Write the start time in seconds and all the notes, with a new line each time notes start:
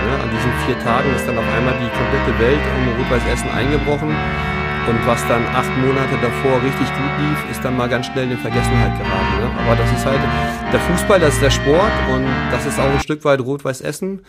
Already playing: C2 C3 A3 F4
0.08 D5
0.33 D2 D3 D#4 D#5
0.59 D5
0.85 D#2 D#3 G3 G4 C5
1.38 D2 D3 A3 F4
1.91 C2 C3 D#4 D#5
2.45 G4
2.71 F4
2.98 A#1 A#2 D#4 F5
3.52 A1 A2 D4
4.08 D2 D3 F#3 F#4 F#5
4.37 G3
4.65 A3
4.93 A#3
5.21 A3
5.49 G3
5.76 F#3
6.02 A#3
6.31 A3
6.58 G3
6.85 F#3
7.12 G3
7.40 A3
7.67 A#3
7.94 C4
8.22 D4
8.50 A#1 A#2 A#3 G4 G5
9.03 C2 C3 A3 F4 A#5
9.57 A#1 A#2 A#3 G4 D5
10.10 D2 D3 F4
10.64 C2 C3 C4 D#4 D#5
11.18 A#1 A#2 G4
11.46 F4
11.71 C2 C3 C4 D#4
12.24 D2 D3 A#3 D4
12.50 A3
12.76 C2 C3 D#4 G5